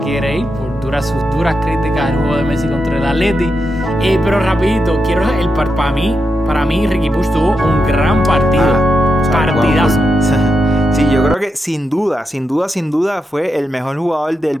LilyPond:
<<
  \new Staff \with { instrumentName = "Pipe organ" } { \time 4/4 \key a \lydian \tempo 4 = 64 e'4 a'4 b'4. b'8 | a'4. fis'8 e'4. a'8 | cis''2 fis''2 | }
  \new Staff \with { instrumentName = "Pipe organ" } { \clef bass \time 4/4 \key a \lydian <a,, a, e a cis'>2 <gis,, gis, e b e'>2 | <a,, a, a cis' e'>1 | <fis,, fis, a cis' fis'>2 <gis,, gis, gis bis dis'>2 | }
>>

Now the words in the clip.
quiere ir por duras, sus duras críticas al juego de Messi contra el Atleti. Eh, pero rapidito, quiero el par- para mí, para mí Ricky Push tuvo un gran partido. Ah, o sea, Partidazo. wow, por- sí, yo creo que sin duda, sin duda, sin duda fue el mejor jugador del